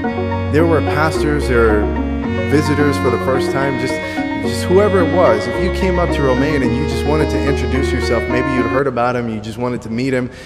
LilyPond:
<<
  \new Staff \with { instrumentName = "Synth arpeggio sound" } { \time 4/4 \key fis \major \tempo 4 = 109 fis''16 fis'16 ais''16 r16 ais'16 cis''16 fis''16 ais''16 fis'16 r16 ais'16 cis''16 fis''16 fis'16 ais''16 r16 | ais'16 cis''16 fis''16 ais''16 fis'16 r16 ais'16 cis''16 fis''16 fis'16 ais''16 r16 ais'16 cis''16 fis''16 ais''16 | fis'16 r16 ais'16 cis''16 fis''16 fis'16 ais''16 r16 ais'16 cis''16 ais''16 ais''16 fis'16 r16 fis''16 cis'''16 | dis'16 r16 eis'16 fis'16 ais'16 dis'16 dis''16 r16 eis'16 fis'16 ais'16 dis''16 dis'16 r16 eis'16 fis'16 | }
  \new Staff \with { instrumentName = "Cello" } { \time 4/4 \key fis \major cis'4 cis'4 ais8 cis'8 ais4 | fis'8 eis'4. dis'2 | cis'2. ais'4 | gis'2 fis'4 eis'4 | }
  \new Staff \with { instrumentName = "Felt piano" } { \time 4/4 \key fis \major ais4 cis'8 fis'8 eis'4 dis'8 cis'8 | ais4 cis'8 fis'8 eis'4 dis'8 cis'8 | ais4 cis'8 fis'8 eis'4 dis'8 cis'8 | ais4 dis'8 fis'8 eis'4 dis'8 cis'8 | }
  \new Staff \with { instrumentName = "Double bass section" } { \clef bass \time 4/4 \key fis \major fis,4.~ fis,16 r16 cis,4.~ cis,16 r16 | fis,2.~ fis,8. r16 | fis,4.~ fis,16 r16 cis,4. ais,16 cis,16 | dis,2.~ dis,8. r16 | }
>>